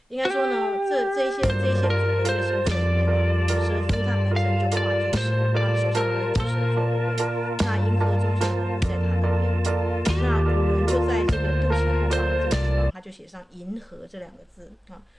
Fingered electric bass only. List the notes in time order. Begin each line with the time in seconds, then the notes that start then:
1.43 G2
2.67 F2
3.89 G2
5.13 A2
6.36 A#2
7.61 G2
8.82 F2
10.08 D#2
11.29 D2
12.52 C2